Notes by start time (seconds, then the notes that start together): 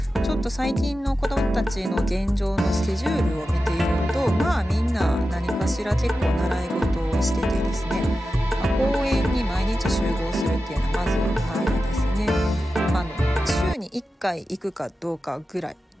Already playing: F1
0.03 shaker
0.15 F1 G3 A3 C4 E4, kick, cross-stick, shaker
0.47 shaker
0.63 G3 A3 C4 E4, shaker
0.76 kick, shaker
1.06 E1, shaker
1.24 cross-stick, shaker
1.37 F1 G3 A3 C4 E4, shaker
1.67 cross-stick, shaker
1.85 G3 A3 C4 E4, shaker
1.97 E1, cross-stick, shaker
2.28 G1, shaker
2.46 shaker
2.58 D2 D3 F3 A3 D4 F4, kick, cross-stick, crash, low conga, shaker
2.88 low bongo, shaker
3.06 F3 A3 D4 F4, cross-stick, shaker
3.19 kick, high bongo, low conga, shaker
3.48 C2, shaker
3.66 cross-stick, shaker
3.79 D2 F3 A3 D4 F4, kick, low conga, shaker
3.98 low bongo
4.09 cross-stick, shaker
4.27 E2 F3 A3 D4 F4, low bongo, shaker
4.40 D2, kick, cross-stick, high bongo, shaker
4.70 D2, shaker
4.88 shaker
5.00 C2 G3 B3 C4 D4 E4, kick, cross-stick, low conga, shaker
5.31 low bongo, shaker
5.48 G3 B3 D4 E4, cross-stick, shaker
5.61 kick, high bongo, low conga, shaker
5.91 B1, mid tom, shaker
6.09 cross-stick, shaker
6.22 C2 G3 B3 D4 E4, kick, low conga, shaker
6.41 low bongo
6.51 cross-stick, shaker
6.70 G3 B3 D4 E4, low bongo, shaker
6.82 G1, kick, cross-stick, high bongo, shaker
7.13 B1 G3 B3 D4 E4, shaker
7.30 shaker
7.43 F1 F3 G3 A3 C4 E4 A4, kick, cross-stick, swell, low conga, shaker
7.73 low bongo, shaker
7.91 G3 A3 C4 E4, cross-stick, shaker
8.04 kick, high bongo, low conga, shaker
8.33 E1, mid tom, shaker
8.51 cross-stick, shaker
8.64 F1 G3 A3 C4 E4, kick, low conga, shaker
8.83 low bongo
8.94 cross-stick, shaker
9.12 G1 G3 A3 C4 E4, low bongo, shaker
9.25 F1, kick, cross-stick, high bongo, shaker
9.55 F1, shaker
9.73 shaker
9.85 F1 G3 A3 C4 E4, kick, cross-stick, low conga, shaker
10.16 low bongo, shaker
10.33 G3 A3 C4 E4, low bongo, shaker
10.46 kick, high bongo, low conga, shaker
10.76 E1, shaker
10.94 cross-stick, shaker
11.06 F1 G3 A3 C4 E4, low conga, shaker
11.25 low bongo
11.36 cross-stick, mid tom, open hi-hat, shaker
11.54 G3 A3 C4 E4, low bongo, shaker
11.67 E1, cross-stick, high bongo, shaker
11.97 G1, shaker
12.15 shaker
12.28 D2 D3 F3 A3 D4 F4 A4, kick, cross-stick, crash, low conga, shaker
12.58 low bongo, shaker
12.75 F3 A3 C4 D4 E4 F4 G4, cross-stick, low bongo, shaker
12.88 kick, high bongo, low conga, shaker
13.18 C2 D4 F4 A4, mid tom, high bongo, shaker
13.36 C4 E4 G4, cross-stick, shaker
13.49 D2 F3 A3 D4 F4 A4, kick, low conga, shaker
13.68 low bongo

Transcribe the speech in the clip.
ちょっと最近の子どもたちの現状のスケジュールを見ているとまあみんな何かしら結構習い事をしててですね、まあ、公園に毎日集合するっていうのはまずないですね。まあ、あの週に1回行くかどうかぐらい